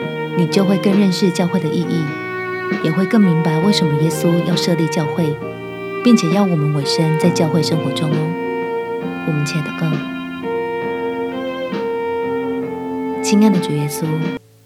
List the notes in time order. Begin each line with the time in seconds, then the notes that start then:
Already playing: A#4
0.01 D#2 D#3 D#4, kick
0.52 F#4 C5
0.91 A#4, muted steel-string acoustic guitar stroke, snare
1.41 A#2, kick
1.81 A#1 C4 F#4, kick
2.07 D#4
2.71 muted steel-string acoustic guitar stroke, snare
3.23 F#4 A#4
3.61 D#2 D#3 D#4, kick
4.11 G4 C5
4.51 A#4, muted steel-string acoustic guitar stroke, snare
5.01 A#2, kick
5.41 A#1 D#4 G4, kick
6.31 muted steel-string acoustic guitar stroke, snare
6.81 F4 A#4
7.01 G4
7.21 A#1 A#2 C4, kick
7.72 F4 C5
8.12 A#4, muted steel-string acoustic guitar stroke, snare
8.62 F2, kick
9.01 F2 C4 F4, kick
9.92 muted steel-string acoustic guitar stroke, snare
10.42 F4 A#4
10.81 F1 F2 A#3, kick
11.32 C4 C5
11.72 A#4, muted steel-string acoustic guitar stroke, snare
12.22 C3, kick
12.62 F1 F2 A4, kick
13.14 C4
13.53 C3, snare
14.03 D3 A#4, snare
14.23 snare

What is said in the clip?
你就会更认识教会的意义，也会更明白为什么耶稣要设立教会，并且要我们委身在教会生活中哦。我们且祷告，亲爱的主耶稣，